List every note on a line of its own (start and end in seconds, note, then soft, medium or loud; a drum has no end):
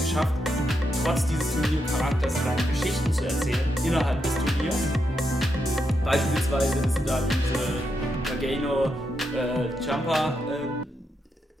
0.00 0.21 C3 medium
0.00 0.21 G3 medium
0.00 0.19 E4 medium
0.00 0.21 E4 loud
0.00 0.85 E4 medium
0.00 0.19 G4 medium
0.00 0.19 C5 medium
0.00 0.22 C5 medium
0.00 0.22 G5 medium
0.00 0.21 A5 medium
0.11 0.20 E2 medium
0.11 0.20 F#3 medium
0.22 0.32 B3 medium
0.22 5.10 D4 medium
0.22 3.97 D4 medium
0.22 3.97 A4 medium
0.22 3.97 B4 medium
0.22 3.97 F#5 medium
0.22 kick loud
0.22 cross-stick medium
0.35 0.44 B1 medium
0.35 0.44 B3 loud
0.46 0.56 B1 loud
0.46 2.32 B2 medium
0.46 2.32 A3 medium
0.46 0.58 B3 medium
0.46 2.32 D4 loud
0.46 cross-stick medium
0.46 open hi-hat loud
0.51 4.00 B4 medium
0.58 0.67 B1 medium
0.58 0.69 D4 medium
0.58 mid tom medium
0.70 0.75 F#4 loud
0.70 kick loud
0.70 clap medium
0.82 0.91 B1 medium
0.82 0.91 B3 medium
0.82 cross-stick medium
0.93 1.03 B1 medium
0.93 1.03 B3 medium
0.93 open hi-hat loud
1.05 1.15 B1 loud
1.05 1.14 B3 loud
1.05 cross-stick medium
1.17 1.29 B3 medium
1.17 kick loud
1.29 1.38 B1 medium
1.29 1.40 D4 medium
1.29 mid tom medium
1.40 1.50 B1 loud
1.40 1.46 F#4 loud
1.40 cross-stick medium
1.40 open hi-hat loud
1.50 1.62 B1 medium
1.50 1.62 B3 medium
1.50 4.92 A5 medium
1.64 kick loud
1.64 cross-stick medium
1.64 clap loud
1.76 1.86 B1 medium
1.76 1.85 B3 loud
1.88 1.98 B1 loud
1.88 1.99 B3 medium
1.88 open hi-hat loud
2.00 2.09 B1 medium
2.00 2.11 D4 medium
2.00 cross-stick medium
2.00 mid tom medium
2.11 2.17 F#4 loud
2.11 kick loud
2.24 2.33 E2 medium
2.24 2.33 B3 medium
2.24 cross-stick medium
2.35 2.45 E2 loud
2.35 3.99 B2 loud
2.35 3.99 A3 medium
2.35 2.45 B3 medium
2.35 3.99 D4 loud
2.35 open hi-hat loud
2.47 2.56 E2 medium
2.47 2.56 B3 loud
2.59 2.70 B3 medium
2.59 kick loud
2.59 cross-stick medium
2.59 clap loud
2.71 2.80 B1 medium
2.71 2.82 D4 medium
2.71 mid tom medium
2.82 2.92 B1 loud
2.82 2.88 F#4 loud
2.82 cross-stick medium
2.82 open hi-hat loud
2.94 3.04 B1 medium
2.94 3.03 B3 medium
3.06 3.15 B3 medium
3.06 kick loud
3.18 3.27 C2 medium
3.18 3.27 B3 loud
3.18 cross-stick medium
3.29 3.39 C2 loud
3.29 3.41 B3 medium
3.29 open hi-hat loud
3.42 3.51 C2 medium
3.42 3.53 D4 medium
3.42 cross-stick medium
3.42 mid tom loud
3.53 3.59 F#4 loud
3.53 kick loud
3.53 clap loud
3.65 3.75 B1 medium
3.65 3.74 B3 medium
3.77 3.87 B1 loud
3.77 3.86 B3 medium
3.77 cross-stick medium
3.77 open hi-hat loud
3.89 3.98 B1 medium
3.89 3.98 B3 loud
4.00 4.12 B3 medium
4.00 9.30 E4 medium
4.00 7.75 E4 medium
4.00 7.75 G4 medium
4.00 5.87 C5 medium
4.00 7.75 G5 medium
4.00 kick loud
4.00 cross-stick medium
4.13 4.22 C2 medium
4.13 4.23 D4 medium
4.13 mid tom medium
4.24 4.34 C2 loud
4.24 6.10 C3 loud
4.24 6.10 G3 medium
4.24 6.10 E4 loud
4.24 4.30 F#4 loud
4.24 7.78 C5 medium
4.24 open hi-hat loud
4.35 4.45 C2 medium
4.35 4.45 B3 medium
4.35 7.78 G5 medium
4.35 cross-stick soft
4.48 4.57 B3 medium
4.48 kick loud
4.48 clap loud
4.60 4.69 C2 medium
4.60 4.69 B3 loud
4.60 cross-stick medium
4.71 4.81 C2 loud
4.71 4.83 B3 medium
4.71 open hi-hat loud
4.83 4.93 C2 medium
4.83 4.94 D4 medium
4.83 mid tom medium
4.95 5.01 F#4 loud
4.95 kick loud
4.95 cross-stick soft
5.07 5.16 C2 medium
5.07 5.16 B3 medium
5.18 5.28 C2 loud
5.18 5.28 B3 medium
5.18 cross-stick medium
5.18 open hi-hat loud
5.31 5.40 C2 medium
5.31 5.40 B3 loud
5.42 5.54 B3 medium
5.42 kick loud
5.42 clap loud
5.54 5.64 C2 medium
5.54 5.65 D4 medium
5.54 cross-stick soft
5.54 mid tom medium
5.66 5.76 C2 loud
5.66 5.71 F#4 loud
5.66 open hi-hat loud
5.78 5.87 C2 medium
5.78 5.87 B3 medium
5.78 cross-stick medium
5.89 5.99 B3 medium
5.89 7.76 D5 medium
5.89 kick loud
6.02 6.11 E2 medium
6.02 6.10 B3 loud
6.13 6.23 E2 loud
6.13 7.52 C3 loud
6.13 7.52 G3 medium
6.13 6.25 B3 medium
6.13 7.52 E4 loud
6.13 cross-stick medium
6.13 open hi-hat loud
6.25 6.34 E2 medium
6.25 6.36 D4 medium
6.25 mid tom medium
6.25 open hi-hat medium
6.37 6.42 F#4 loud
6.37 kick loud
6.37 cross-stick medium
6.37 clap loud
6.49 6.58 C2 medium
6.49 6.58 B3 medium
6.60 6.70 C2 loud
6.60 6.70 B3 medium
6.60 open hi-hat loud
6.72 6.82 C2 medium
6.72 6.81 B3 loud
6.72 cross-stick soft
6.84 6.95 B3 medium
6.84 kick loud
6.96 7.05 G1 medium
6.96 7.07 D4 medium
6.96 cross-stick medium
6.96 mid tom medium
7.07 7.17 G1 loud
7.07 7.13 B3 medium
7.07 open hi-hat loud
7.20 7.29 G1 medium
7.20 7.25 B3 medium
7.31 7.41 C4 medium
7.31 kick loud
7.31 cross-stick soft
7.31 clap loud
7.43 7.52 C2 medium
7.43 7.52 B4 medium
7.55 7.65 C2 loud
7.55 7.99 B2 loud
7.55 7.99 A3 medium
7.55 7.99 D4 loud
7.55 7.66 F#4 medium
7.55 cross-stick medium
7.55 open hi-hat loud
7.67 7.76 C2 medium
7.67 7.72 F#3 medium
7.67 mid tom medium
7.78 10.83 B2 medium
7.78 7.90 B3 medium
7.78 10.83 B3 medium
7.78 10.83 D4 medium
7.78 8.40 F#4 loud
7.78 10.83 A4 medium
7.78 impact medium
7.91 8.01 D4 medium
8.02 9.88 B2 medium
8.02 9.88 A3 medium
8.02 9.88 D4 loud
8.02 8.08 F#4 medium
8.09 10.83 B4 medium
8.14 8.23 B3 medium
8.14 mid tom medium
8.24 8.35 B3 medium
8.24 10.83 A5 medium
8.24 clap loud
8.38 8.47 B3 loud
8.49 8.61 B3 medium
8.49 9.11 F#4 medium
8.61 8.72 D4 medium
8.73 8.79 F#4 loud
8.85 8.94 B3 medium
8.85 mid tom medium
8.96 9.06 B3 medium
9.09 9.18 B3 loud
9.20 9.32 B3 medium
9.20 10.83 B4 loud
9.20 clap loud
9.32 9.43 D4 medium
9.44 9.49 F#4 loud
9.56 9.65 B3 medium
9.56 mid tom medium
9.67 9.77 B3 medium
9.80 9.88 B3 loud
9.91 10.83 B2 medium
9.91 10.83 A3 medium
9.91 10.03 B3 medium
9.91 10.83 D4 loud
10.03 10.14 D4 medium
10.15 10.20 F#4 loud
10.15 clap loud
10.27 10.36 B3 medium
10.27 mid tom medium
10.38 10.48 B3 medium
10.50 10.59 B3 medium
10.62 10.73 B3 medium
10.74 10.83 D4 medium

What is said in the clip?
geschafft, trotz dieses Turniercharakters kleine Geschichten zu erzählen innerhalb des Turniers. Beispielsweise, dass sie da diese Gargano äh, Jumper ähm,